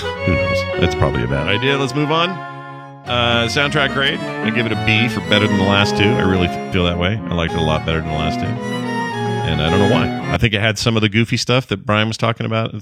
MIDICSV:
0, 0, Header, 1, 5, 480
1, 0, Start_track
1, 0, Key_signature, 6, "major"
1, 0, Tempo, 553506
1, 635, Time_signature, 2, 2, 24, 8
1, 1122, Tempo, 588235
1, 2562, Tempo, 544959
1, 4962, Tempo, 561798
1, 6882, Tempo, 547945
1, 8924, End_track
2, 0, Start_track
2, 0, Title_t, "Violin"
2, 0, Program_c, 0, 40
2, 60, Note_on_c, 0, 83, 61
2, 167, Note_off_c, 0, 83, 0
2, 174, Note_on_c, 0, 85, 64
2, 295, Note_on_c, 0, 82, 60
2, 308, Note_off_c, 0, 85, 0
2, 410, Note_on_c, 0, 85, 61
2, 423, Note_off_c, 0, 82, 0
2, 534, Note_on_c, 0, 82, 53
2, 547, Note_off_c, 0, 85, 0
2, 635, Note_off_c, 0, 82, 0
2, 641, Note_on_c, 0, 82, 73
2, 1125, Note_on_c, 0, 80, 61
2, 1138, Note_off_c, 0, 82, 0
2, 1599, Note_off_c, 0, 80, 0
2, 1604, Note_on_c, 0, 80, 61
2, 2381, Note_off_c, 0, 80, 0
2, 2568, Note_on_c, 0, 78, 95
2, 2638, Note_off_c, 0, 78, 0
2, 2808, Note_on_c, 0, 77, 94
2, 3041, Note_on_c, 0, 75, 96
2, 3055, Note_off_c, 0, 77, 0
2, 3169, Note_on_c, 0, 77, 91
2, 3182, Note_off_c, 0, 75, 0
2, 3274, Note_off_c, 0, 77, 0
2, 3279, Note_on_c, 0, 75, 98
2, 3398, Note_off_c, 0, 75, 0
2, 3403, Note_on_c, 0, 73, 88
2, 3517, Note_on_c, 0, 76, 116
2, 3530, Note_off_c, 0, 73, 0
2, 3632, Note_on_c, 0, 74, 86
2, 3645, Note_off_c, 0, 76, 0
2, 3872, Note_on_c, 0, 76, 98
2, 3885, Note_off_c, 0, 74, 0
2, 3985, Note_off_c, 0, 76, 0
2, 3990, Note_on_c, 0, 78, 115
2, 4347, Note_off_c, 0, 78, 0
2, 4354, Note_on_c, 0, 81, 97
2, 4455, Note_off_c, 0, 81, 0
2, 4460, Note_on_c, 0, 83, 125
2, 4712, Note_on_c, 0, 82, 115
2, 4725, Note_off_c, 0, 83, 0
2, 4956, Note_on_c, 0, 80, 110
2, 4969, Note_off_c, 0, 82, 0
2, 5432, Note_on_c, 0, 77, 101
2, 5445, Note_off_c, 0, 80, 0
2, 5918, Note_off_c, 0, 77, 0
2, 6407, Note_on_c, 0, 80, 105
2, 6648, Note_on_c, 0, 78, 88
2, 6661, Note_off_c, 0, 80, 0
2, 6755, Note_off_c, 0, 78, 0
2, 6760, Note_on_c, 0, 75, 79
2, 6877, Note_off_c, 0, 75, 0
2, 6882, Note_on_c, 0, 77, 97
2, 7238, Note_off_c, 0, 77, 0
2, 7248, Note_on_c, 0, 75, 80
2, 7296, Note_off_c, 0, 75, 0
2, 7376, Note_on_c, 0, 83, 116
2, 7594, Note_off_c, 0, 83, 0
2, 7599, Note_on_c, 0, 82, 112
2, 7848, Note_on_c, 0, 80, 110
2, 7861, Note_off_c, 0, 82, 0
2, 8202, Note_off_c, 0, 80, 0
2, 8214, Note_on_c, 0, 78, 111
2, 8320, Note_on_c, 0, 80, 127
2, 8333, Note_off_c, 0, 78, 0
2, 8565, Note_on_c, 0, 78, 108
2, 8578, Note_off_c, 0, 80, 0
2, 8793, Note_off_c, 0, 78, 0
2, 8798, Note_on_c, 0, 77, 125
2, 8924, Note_off_c, 0, 77, 0
2, 8924, End_track
3, 0, Start_track
3, 0, Title_t, "Violin"
3, 0, Program_c, 1, 40
3, 32, Note_on_c, 1, 83, 83
3, 146, Note_off_c, 1, 83, 0
3, 151, Note_on_c, 1, 85, 93
3, 617, Note_off_c, 1, 85, 0
3, 622, Note_on_c, 1, 78, 90
3, 978, Note_off_c, 1, 78, 0
3, 983, Note_on_c, 1, 82, 68
3, 1036, Note_off_c, 1, 82, 0
3, 1099, Note_on_c, 1, 83, 79
3, 1462, Note_on_c, 1, 78, 66
3, 1474, Note_off_c, 1, 83, 0
3, 1590, Note_on_c, 1, 77, 67
3, 1602, Note_off_c, 1, 78, 0
3, 2325, Note_off_c, 1, 77, 0
3, 2555, Note_on_c, 1, 66, 85
3, 2801, Note_on_c, 1, 65, 78
3, 2814, Note_off_c, 1, 66, 0
3, 3040, Note_on_c, 1, 63, 88
3, 3053, Note_off_c, 1, 65, 0
3, 3152, Note_off_c, 1, 63, 0
3, 3158, Note_on_c, 1, 65, 78
3, 3287, Note_on_c, 1, 63, 87
3, 3300, Note_off_c, 1, 65, 0
3, 3401, Note_off_c, 1, 63, 0
3, 3407, Note_on_c, 1, 61, 85
3, 3523, Note_on_c, 1, 64, 104
3, 3536, Note_off_c, 1, 61, 0
3, 3633, Note_off_c, 1, 64, 0
3, 3638, Note_on_c, 1, 62, 77
3, 3709, Note_off_c, 1, 62, 0
3, 3885, Note_on_c, 1, 64, 83
3, 3991, Note_on_c, 1, 66, 98
3, 4004, Note_off_c, 1, 64, 0
3, 4351, Note_on_c, 1, 69, 98
3, 4364, Note_off_c, 1, 66, 0
3, 4481, Note_on_c, 1, 71, 110
3, 4494, Note_off_c, 1, 69, 0
3, 4714, Note_off_c, 1, 71, 0
3, 4720, Note_on_c, 1, 70, 105
3, 4951, Note_off_c, 1, 70, 0
3, 4956, Note_on_c, 1, 68, 97
3, 5424, Note_off_c, 1, 68, 0
3, 5429, Note_on_c, 1, 65, 79
3, 5907, Note_off_c, 1, 65, 0
3, 6412, Note_on_c, 1, 68, 96
3, 6480, Note_off_c, 1, 68, 0
3, 6653, Note_on_c, 1, 66, 71
3, 6762, Note_off_c, 1, 66, 0
3, 6767, Note_on_c, 1, 63, 71
3, 6814, Note_off_c, 1, 63, 0
3, 6871, Note_on_c, 1, 65, 83
3, 7238, Note_on_c, 1, 63, 85
3, 7251, Note_off_c, 1, 65, 0
3, 7347, Note_on_c, 1, 71, 102
3, 7360, Note_off_c, 1, 63, 0
3, 7582, Note_off_c, 1, 71, 0
3, 7588, Note_on_c, 1, 70, 90
3, 7833, Note_on_c, 1, 68, 100
3, 7846, Note_off_c, 1, 70, 0
3, 8184, Note_off_c, 1, 68, 0
3, 8189, Note_on_c, 1, 66, 100
3, 8239, Note_off_c, 1, 66, 0
3, 8306, Note_on_c, 1, 68, 121
3, 8542, Note_off_c, 1, 68, 0
3, 8547, Note_on_c, 1, 66, 87
3, 8617, Note_off_c, 1, 66, 0
3, 8792, Note_on_c, 1, 65, 102
3, 8924, Note_off_c, 1, 65, 0
3, 8924, End_track
4, 0, Start_track
4, 0, Title_t, "Viola"
4, 0, Program_c, 2, 41
4, 42, Note_on_c, 2, 71, 93
4, 89, Note_off_c, 2, 71, 0
4, 154, Note_on_c, 2, 73, 116
4, 630, Note_on_c, 2, 66, 99
4, 643, Note_off_c, 2, 73, 0
4, 988, Note_off_c, 2, 66, 0
4, 994, Note_on_c, 2, 70, 81
4, 1044, Note_off_c, 2, 70, 0
4, 1115, Note_on_c, 2, 71, 89
4, 1477, Note_on_c, 2, 66, 74
4, 1489, Note_off_c, 2, 71, 0
4, 1583, Note_off_c, 2, 66, 0
4, 1588, Note_on_c, 2, 65, 79
4, 2309, Note_off_c, 2, 65, 0
4, 2791, Note_on_c, 2, 58, 73
4, 2912, Note_off_c, 2, 58, 0
4, 3296, Note_on_c, 2, 58, 76
4, 3406, Note_off_c, 2, 58, 0
4, 3766, Note_on_c, 2, 57, 91
4, 3878, Note_off_c, 2, 57, 0
4, 4236, Note_on_c, 2, 57, 89
4, 4350, Note_off_c, 2, 57, 0
4, 4480, Note_on_c, 2, 56, 91
4, 4928, Note_off_c, 2, 56, 0
4, 4962, Note_on_c, 2, 56, 81
4, 5431, Note_off_c, 2, 56, 0
4, 5444, Note_on_c, 2, 56, 72
4, 5867, Note_off_c, 2, 56, 0
4, 5929, Note_on_c, 2, 56, 79
4, 5997, Note_off_c, 2, 56, 0
4, 6161, Note_on_c, 2, 53, 78
4, 6399, Note_off_c, 2, 53, 0
4, 6409, Note_on_c, 2, 58, 71
4, 6532, Note_on_c, 2, 54, 62
4, 6545, Note_off_c, 2, 58, 0
4, 6648, Note_on_c, 2, 58, 66
4, 6661, Note_off_c, 2, 54, 0
4, 6765, Note_on_c, 2, 54, 61
4, 6777, Note_off_c, 2, 58, 0
4, 6880, Note_off_c, 2, 54, 0
4, 6885, Note_on_c, 2, 59, 65
4, 7005, Note_on_c, 2, 56, 63
4, 7018, Note_off_c, 2, 59, 0
4, 7121, Note_on_c, 2, 59, 64
4, 7134, Note_off_c, 2, 56, 0
4, 7242, Note_on_c, 2, 56, 66
4, 7255, Note_off_c, 2, 59, 0
4, 7352, Note_off_c, 2, 56, 0
4, 7357, Note_on_c, 2, 56, 74
4, 7488, Note_on_c, 2, 53, 65
4, 7501, Note_off_c, 2, 56, 0
4, 7601, Note_on_c, 2, 56, 70
4, 7614, Note_off_c, 2, 53, 0
4, 7730, Note_on_c, 2, 53, 66
4, 7743, Note_off_c, 2, 56, 0
4, 7836, Note_off_c, 2, 53, 0
4, 7841, Note_on_c, 2, 58, 73
4, 7959, Note_on_c, 2, 54, 75
4, 7972, Note_off_c, 2, 58, 0
4, 8077, Note_on_c, 2, 58, 77
4, 8090, Note_off_c, 2, 54, 0
4, 8201, Note_on_c, 2, 54, 76
4, 8214, Note_off_c, 2, 58, 0
4, 8314, Note_off_c, 2, 54, 0
4, 8319, Note_on_c, 2, 54, 92
4, 8435, Note_on_c, 2, 51, 78
4, 8448, Note_off_c, 2, 54, 0
4, 8558, Note_on_c, 2, 54, 80
4, 8571, Note_off_c, 2, 51, 0
4, 8667, Note_on_c, 2, 51, 79
4, 8680, Note_off_c, 2, 54, 0
4, 8794, Note_off_c, 2, 51, 0
4, 8803, Note_on_c, 2, 53, 78
4, 8924, Note_off_c, 2, 53, 0
4, 8924, End_track
5, 0, Start_track
5, 0, Title_t, "Cello"
5, 0, Program_c, 3, 42
5, 0, Note_on_c, 3, 41, 89
5, 99, Note_off_c, 3, 41, 0
5, 152, Note_on_c, 3, 42, 84
5, 575, Note_off_c, 3, 42, 0
5, 633, Note_on_c, 3, 39, 76
5, 1087, Note_off_c, 3, 39, 0
5, 1121, Note_on_c, 3, 47, 67
5, 1590, Note_off_c, 3, 47, 0
5, 1596, Note_on_c, 3, 49, 58
5, 2377, Note_off_c, 3, 49, 0
5, 2562, Note_on_c, 3, 42, 77
5, 2969, Note_off_c, 3, 42, 0
5, 3050, Note_on_c, 3, 37, 79
5, 3451, Note_off_c, 3, 37, 0
5, 3528, Note_on_c, 3, 50, 93
5, 3926, Note_off_c, 3, 50, 0
5, 4007, Note_on_c, 3, 45, 93
5, 4402, Note_off_c, 3, 45, 0
5, 4477, Note_on_c, 3, 47, 90
5, 4968, Note_on_c, 3, 48, 83
5, 4981, Note_off_c, 3, 47, 0
5, 5445, Note_on_c, 3, 49, 74
5, 5458, Note_off_c, 3, 48, 0
5, 6233, Note_off_c, 3, 49, 0
5, 6411, Note_on_c, 3, 46, 81
5, 6830, Note_off_c, 3, 46, 0
5, 6884, Note_on_c, 3, 47, 82
5, 7310, Note_off_c, 3, 47, 0
5, 7369, Note_on_c, 3, 47, 84
5, 7789, Note_off_c, 3, 47, 0
5, 7842, Note_on_c, 3, 46, 92
5, 8262, Note_off_c, 3, 46, 0
5, 8315, Note_on_c, 3, 47, 109
5, 8740, Note_off_c, 3, 47, 0
5, 8798, Note_on_c, 3, 49, 104
5, 8924, Note_off_c, 3, 49, 0
5, 8924, End_track
0, 0, End_of_file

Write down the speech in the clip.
Who knows? That's probably a bad idea. Let's move on. Uh, soundtrack grade. I give it a B for better than the last two. I really f- feel that way. I liked it a lot better than the last two. And I don't know why. I think it had some of the goofy stuff that Brian was talking about at